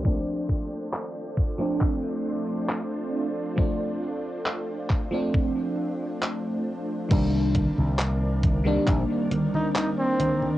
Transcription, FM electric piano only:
\new Staff \with { instrumentName = "FM electric piano" } { \time 4/4 \key c \dorian \tempo 4 = 68 <f a c' d'>4.~ <f a c' d'>16 <f a c' d'>2~ <f a c' d'>16 | <f a c' d'>4.~ <f a c' d'>16 <f a c' d'>2~ <f a c' d'>16 | <ees g bes d'>4.~ <ees g bes d'>16 <ees g bes d'>2~ <ees g bes d'>16 | }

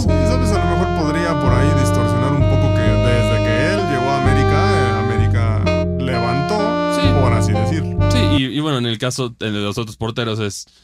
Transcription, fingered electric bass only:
\new Staff \with { instrumentName = "Fingered electric bass" } { \clef bass \time 6/8 \key f \dorian \tempo 4. = 43 f,,4. g,,4 g,,8 | aes,,4. g,,4 g,,8 | f,,4. g,,4 g,,8 | }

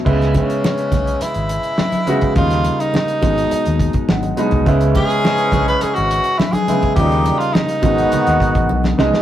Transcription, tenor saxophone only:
\new Staff \with { instrumentName = "Tenor saxophone" } { \time 4/4 \key cis \minor \tempo 4 = 104 r8 cis'4. e'2 | eis'8. dis'2~ dis'8. r8 | r8 gis'4~ gis'16 b'16 gis'16 fis'8. e'16 gis'8. | g'8. eis'16 dis'2~ dis'8 r8 | }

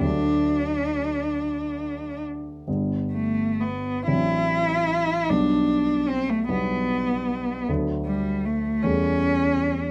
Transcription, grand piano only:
\new Staff \with { instrumentName = "Grand piano" } { \clef bass \time 6/8 \key g \major \tempo 4. = 50 <d, fis a d'>2. | <g,, g b d'>4. <a,, fis c' d'>4. | <b,, g b d'>4. <b,, g b d'>4. | <d, fis a d'>4. <e, g a cis'>4. | }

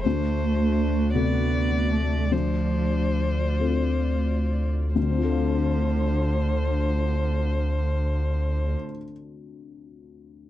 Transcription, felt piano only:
\new Staff \with { instrumentName = "Felt piano" } { \time 6/8 \key d \minor \tempo 4. = 43 d,4. <c fis' a'>4. | d,4. <c' f' a'>4. | <d, d c' f' a' f''>2.~ | <d, d c' f' a' f''>2. | }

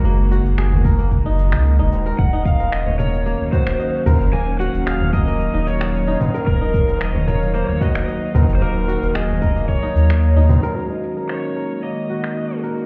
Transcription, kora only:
\new Staff \with { instrumentName = "Kora" } { \time 4/4 \key ees \minor \tempo 4 = 112 bes16 r16 ges'16 r16 aes'8 bes'16 bes8 ees'8 ees''8 ees'8 bes'16 | r16 ees'16 r16 bes'8 des''16 bes'16 r16 bes16 r16 ges'16 r16 ees''16 r16 bes'8 | bes16 r16 ges'16 r16 aes'8 bes'16 bes8 ees'8 ees''8 ees'8 bes'16 | r16 ees'16 r16 bes'8 des''16 bes'16 r16 bes16 r16 ges'16 r16 ees''16 r16 bes'8 |
bes16 r16 ges'16 r16 aes'8 bes'16 bes8 ees'8 ees''8 ees'8 bes'16 | r16 ees'16 r16 bes'8 des''16 bes'16 r16 bes16 r16 ges'16 r16 ees''16 r16 bes'8 | }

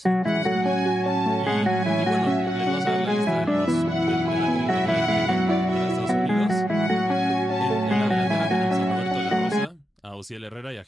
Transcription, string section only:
\new Staff \with { instrumentName = "String section" } { \clef bass \time 4/4 \key fis \minor \tempo 4 = 149 << { <a, cis'>1~ | <a, cis'>1 | <fis, b, e'>1~ | <fis, b, e'>1 |
<a, cis'>1~ | <a, cis'>1 | } \\ { fis1~ | fis1~ | fis1~ | fis1~ |
fis1~ | fis1 | } >> }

